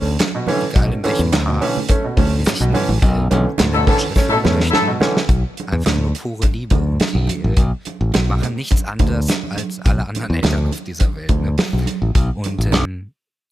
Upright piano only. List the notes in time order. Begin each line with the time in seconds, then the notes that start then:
0.19 A3 C#4
0.35 B2
0.47 D3 E3 A3 C#4
0.76 B2
0.91 A3 C#4
1.03 D3 E3 A3 C#4
1.32 A3 C#4
1.47 B2
1.61 D3 E3 A3 C#4
1.89 A3 C#4
2.04 B2
2.17 A3 C#4
2.45 A3 C#4
2.61 B2
2.74 D3 E3 A3 C#4
3.02 B2
3.17 A3 C#4
3.30 D3 E3 A3 C#4
3.59 A3 C#4
3.74 B2
3.87 D3 E3 A3 C#4
4.16 A3 C#4
4.31 B2
4.44 A3 C#4
4.72 A3 C#4
4.87 B2
5.00 D3 E3 A3 C#4